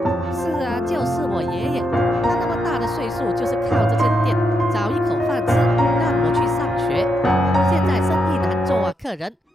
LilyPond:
<<
  \new Staff \with { instrumentName = "Upright piano" } { \time 6/8 \key bes \minor \tempo 4. = 67 << { a''8 r2 r8 | r8 bes''4 r4. | r8 c'''4 r4. | r8 bes''4 r4. |
r8 bes''4 r4. | } \\ { r16 f'16 c''16 a''16 f'16 c''16 f''16 f'16 c''16 a''16 f'16 c''16 | f''8. r16 f'8 bes''8 f'8 des''8 | f''8. r16 f'8 c'''8 f'8 ees''8 | f''8. r16 f'8 bes''8 f'8 des''8 |
ges''8. r16 ges'8 bes''8 ges'8 des''8 | } >> }
  \new Staff \with { instrumentName = "Upright piano" } { \clef bass \time 6/8 \key bes \minor f,4 a8 c4 c8 | <bes,, bes,>8 bes4 r4. | <a,, a,>8 ees'4 r4. | <bes,, bes,>8 des'4 r4. |
<ges,, ges,>8 des'4 r4. | }
>>